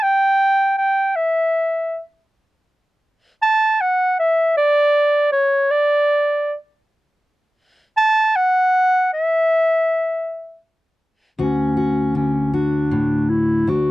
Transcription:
0.02 clarinet G5
0.77 clarinet G5
1.16 clarinet E5
3.43 clarinet A5
3.81 clarinet F#5
4.19 clarinet E5
4.57 clarinet D5
5.32 clarinet C#5
5.71 clarinet D5
7.98 clarinet A5
8.36 clarinet F#5
9.13 clarinet E5
11.39 steel-string acoustic guitar D2 F#4, clarinet C#4
11.77 steel-string acoustic guitar F#4
12.15 steel-string acoustic guitar D3, clarinet C#4
12.54 clarinet D4, steel-string acoustic guitar F#4
12.91 steel-string acoustic guitar A2
13.30 clarinet E4
13.67 steel-string acoustic guitar D2 D4, clarinet F#4

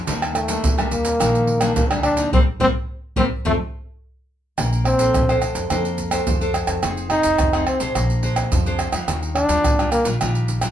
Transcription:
0.07 upright bass D#2, nylon-string guitar D#3 G3 A#3 D4, pandeiro, maracas, surdo
0.22 pandeiro, tamborim, maracas
0.34 trombone A3, pandeiro, tamborim, maracas
0.48 nylon-string guitar G3 A#3 D4, pandeiro, maracas
0.64 upright bass D#2, nylon-string guitar A#2, pandeiro, maracas, surdo
0.78 nylon-string guitar G3 A#3 D4, pandeiro, tamborim, maracas
0.91 upright bass D#2, trombone A#3, pandeiro, maracas
1.05 pandeiro, maracas
1.20 upright bass A#1, nylon-string guitar D#3 G3 A#3 D4, pandeiro, tamborim, maracas, surdo
1.35 pandeiro, maracas
1.47 pandeiro
1.61 nylon-string guitar G3 A#3 D4, pandeiro, tamborim, maracas
1.75 upright bass D2, nylon-string guitar A#2, trombone A#3, pandeiro, maracas, surdo
1.90 nylon-string guitar G3 A#3 D4, trombone D4, pandeiro, tamborim, maracas
2.03 trombone D4, pandeiro, tamborim
2.17 nylon-string guitar G3 A#3 D#4, pandeiro, maracas
2.32 upright bass C2, nylon-string guitar G3 A#3 C4, trombone C4, surdo
2.60 upright bass C2, nylon-string guitar G3 A#3 C4, trombone C4, surdo
3.16 upright bass C2, nylon-string guitar G3 A#3 C4, trombone C4, surdo
3.45 upright bass F2, nylon-string guitar F3 A3 C4, trombone A3, surdo
4.58 upright bass A#1, nylon-string guitar A#3, pandeiro, tamborim, maracas, surdo
4.73 pandeiro, maracas
4.85 trombone C4, pandeiro, tamborim
4.98 upright bass A#1, nylon-string guitar D4 A4 C5, pandeiro, maracas, surdo
5.14 upright bass A#1, nylon-string guitar F3, pandeiro, tamborim, maracas, surdo
5.29 nylon-string guitar D4 A4 C5, pandeiro, tamborim, maracas
5.42 trombone A3, pandeiro, tamborim, maracas
5.55 upright bass F2, pandeiro, maracas, surdo
5.70 upright bass F2, nylon-string guitar A#3 D4 A4 C5, pandeiro, tamborim, maracas, surdo
5.85 pandeiro, maracas
5.98 pandeiro, maracas, surdo
6.11 nylon-string guitar D4 A4 C5, pandeiro, tamborim, maracas, surdo
6.27 upright bass F2, nylon-string guitar F3, pandeiro, maracas, surdo
6.41 nylon-string guitar D4 A4 C5, pandeiro, maracas
6.54 pandeiro, tamborim, maracas
6.67 upright bass F2, pandeiro, tamborim, maracas, surdo
6.83 upright bass F1, nylon-string guitar F3 C4 D#4 G#4, pandeiro, tamborim, maracas, surdo
6.97 pandeiro, maracas
7.10 nylon-string guitar C4 D#4 G#4, trombone D#4, pandeiro, tamborim
7.23 upright bass F1, pandeiro, maracas, surdo
7.38 upright bass F1, nylon-string guitar C3, pandeiro, tamborim, maracas, surdo
7.53 nylon-string guitar C4 D#4 G#4, pandeiro, tamborim, maracas
7.67 trombone C4, pandeiro, tamborim
7.80 upright bass C2, nylon-string guitar D4 G#4 C5, pandeiro, maracas, surdo
7.95 upright bass A#1, nylon-string guitar A#3, pandeiro, tamborim, maracas, surdo
8.10 pandeiro, maracas
8.23 nylon-string guitar D4 G#4 C5, pandeiro, surdo
8.36 pandeiro, tamborim, maracas, surdo
8.52 upright bass F2, nylon-string guitar F3, pandeiro, maracas, surdo
8.66 nylon-string guitar D4 G#4 C5, pandeiro, maracas
8.79 pandeiro, tamborim, maracas
8.93 upright bass F2, nylon-string guitar G3 D4 F4, pandeiro, tamborim, maracas, surdo
9.08 upright bass D#2, nylon-string guitar D#3, pandeiro, tamborim, maracas, surdo
9.23 pandeiro, maracas
9.35 trombone D4, pandeiro, tamborim
9.49 upright bass D#2, nylon-string guitar G3 D4 F4, pandeiro, maracas, surdo
9.64 upright bass D#2, nylon-string guitar A#2, pandeiro, tamborim, maracas, surdo
9.79 nylon-string guitar G3 D4 F4, pandeiro, tamborim, maracas
9.92 trombone A#3, pandeiro, tamborim, maracas
10.05 upright bass A#1, nylon-string guitar G3 D4 F4, pandeiro, maracas, surdo
10.21 upright bass A#1, nylon-string guitar D#3 G3 D4 F4, pandeiro, tamborim, maracas, surdo
10.35 pandeiro, maracas
10.48 pandeiro, maracas
10.61 nylon-string guitar G3 D4 F4, pandeiro, tamborim, maracas, surdo

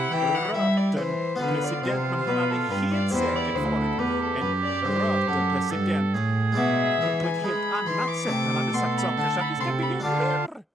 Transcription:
Already playing: cello C3, harpsichord C4 E4 G4, oboe E4, violin F#5
0.12 harpsichord E3, cello E3, violin G5
0.35 violin F#5
0.55 harpsichord G3, cello G3, violin E5
0.77 violin D5
0.97 harpsichord E3, cello E3, violin C5
1.36 harpsichord B3 F4
1.40 harpsichord D3, cello D3, oboe F4, violin B4
1.64 violin D5
1.84 harpsichord C3, cello C3, violin C5
2.27 harpsichord B2, cello B2, violin B4
2.50 violin A4
2.70 harpsichord G2, cello G2, violin B4
2.92 violin D5
3.10 harpsichord E2 E4 G4, oboe E4, violin C5
3.14 cello E2
3.35 violin D5
3.55 harpsichord D2, cello D2, violin C5
3.78 violin A4
3.99 harpsichord E2, cello E2, oboe G4, violin B4
4.22 violin A4
4.41 harpsichord F#2, cello F#2, violin B4
4.64 violin D5
4.84 harpsichord G2, cello G2, violin C5
5.27 harpsichord F#2, cello F#2, violin A4
5.71 cello G2, harpsichord G2, oboe A4
6.14 cello A2, harpsichord A2, oboe G#4
6.52 harpsichord G#3 E4 D5, violin E5
6.57 harpsichord B2, cello B2
7.01 cello E3, harpsichord E3
7.23 violin G#5
7.44 cello G#3, harpsichord G#3, oboe G#4, violin B5
7.86 harpsichord E3, cello E3, violin C6
8.08 violin D6
8.27 cello C3, harpsichord A3 E4 E5
8.31 harpsichord C3, oboe A4
8.73 cello B2, harpsichord B2, violin C6
8.97 violin B5
9.17 cello D3, harpsichord D3, violin A5
9.40 violin B5
9.60 cello C3, harpsichord C3, violin C6
9.82 violin B5
10.00 cello D3, harpsichord D4 F4 D5, oboe F4, violin A5
10.04 harpsichord D3

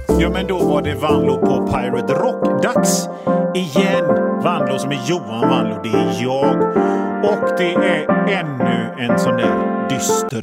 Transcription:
0.09 grand piano F3 A3 D4 E4, steel pan A4
0.60 grand piano F3 A3 D4 E4, steel pan G4
1.09 grand piano F3 A3 D4 E4, steel pan A4
1.27 steel pan A4
1.42 grand piano G3 A#3 D4 F4, steel pan G4
1.93 steel pan A#4
2.09 steel pan C5
2.42 grand piano G3 A#3 D4 F4, steel pan C5
2.76 grand piano F3 G3 C4 F4, steel pan D5
3.27 grand piano F3 G3 C4 F4, steel pan C5
3.76 grand piano F3 G3 C4 F4, steel pan D5
3.93 steel pan C5
4.09 grand piano G3 A3 C4 F4, steel pan C5
4.60 steel pan D5
5.42 grand piano F3 A3 D4 E4, steel pan A4
5.93 grand piano F3 A3 D4 E4, steel pan G4
6.42 grand piano F3 A3 D4 E4, steel pan A4
6.60 steel pan A4
6.76 grand piano G3 A#3 D4 F4, steel pan G4
7.27 steel pan A#4
7.42 steel pan C5
7.76 grand piano G3 A#3 D4 F4, steel pan C5
8.09 grand piano F3 G3 C4 F4, steel pan D5
8.60 grand piano F3 G3 C4 F4, steel pan C5
9.09 grand piano F3 G3 C4 F4, steel pan D5
9.27 steel pan C5
9.42 grand piano G3 A3 C4 F4
10.09 steel pan A4

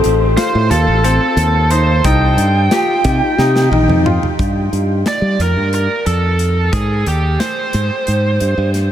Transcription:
Already playing: trombone A4
0.04 fingered electric bass A1, closed hi-hat
0.37 grand piano F4, lead electric guitar C5, snare, closed hi-hat
0.55 fingered electric bass A2
0.71 fingered electric bass D#2, grand piano F4, lead electric guitar A4, closed hi-hat
0.88 fingered electric bass A1
1.04 grand piano C4, lead electric guitar A4, closed hi-hat
1.37 fingered electric bass D#2, closed hi-hat
1.71 grand piano D#4, lead electric guitar C5, closed hi-hat
2.04 fingered electric bass C2, grand piano D#4, lead electric guitar G5, kick, closed hi-hat
2.37 fingered electric bass G2, closed hi-hat
2.71 trombone F4, grand piano G4, snare, closed hi-hat
3.04 fingered electric bass C3, trombone D#4, grand piano G4, kick, closed hi-hat
3.37 fingered electric bass C3, grand piano D#4, trombone G4, snare
3.56 snare
3.70 fingered electric bass A#1, trombone D#4, high tom
3.88 fingered electric bass F2, mid tom
4.06 grand piano F4, mid tom
4.23 floor tom
4.39 fingered electric bass G2, kick, closed hi-hat
4.73 fingered electric bass G2, closed hi-hat
5.06 lead electric guitar D5, snare, closed hi-hat
5.22 fingered electric bass G3
5.39 fingered electric bass F2, lead electric guitar A#4, snare, closed hi-hat
5.56 fingered electric bass G2
5.73 lead electric guitar A#4, closed hi-hat
6.06 fingered electric bass F2, lead electric guitar A4, closed hi-hat
6.39 closed hi-hat
6.73 fingered electric bass G#2, lead electric guitar G#4, kick, closed hi-hat
7.06 fingered electric bass D#2, lead electric guitar G4, closed hi-hat
7.40 lead electric guitar C5, snare, closed hi-hat
7.73 fingered electric bass G#2, closed hi-hat
8.07 fingered electric bass G#2, closed hi-hat
8.40 fingered electric bass G2, closed hi-hat
8.58 fingered electric bass G2
8.74 snare, closed hi-hat

